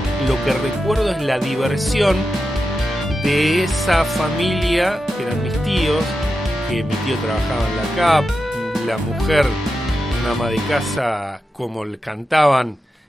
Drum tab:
HH |x-x-x-x-x-x-x-x-|x-x-x-x-x-x-x-x-|x-x-x-x-x-x-x-x-|x-x-x-x-x-x-x-x-|
SD |----o-------o---|----o-------oo--|----o-------o---|----o-------o---|
BD |o-o-----o-------|o-o---o-o-------|o-o-----o-------|o-o---o-o-------|

HH |x-x-x-x-x-x-x-x-|x-x-x-x-x-x-x-x-|
SD |----o-------o---|----o-------o---|
BD |o-o-----o-------|o-o---o-o-------|